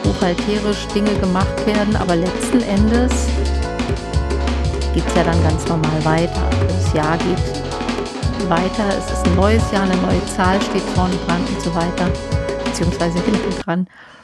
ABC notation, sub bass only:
X:1
M:4/4
L:1/16
Q:1/4=176
K:A
V:1 name="Sub bass" clef=bass
A,,,8- A,,,2 E,,,2 E,,,4 | A,,,8- A,,,2 E,,,6 | C,,8- C,,2 A,,,2 A,,,4 | C,,8- C,,2 B,,,3 B,,, ^E,,2 |
F,,,8- F,,,2 C,,2 F,,4 | F,,,8- F,,,2 E,,,4 z2 | E,,,8- E,,,2 B,,,2 E,,4 | E,,,8- E,,,2 D,,,6 |
A,,,8- A,,,2 E,,,2 E,,,4 | A,,,8- A,,,2 E,,,6 |]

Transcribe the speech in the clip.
buchhalterisch Dinge gemacht werden, aber letzten Endes geht es ja dann ganz normal weiter. Also das Jahr geht weiter. Es ist ein neues Jahr, eine neue Zahl steht vorne dran und so weiter, beziehungsweise hinten dran.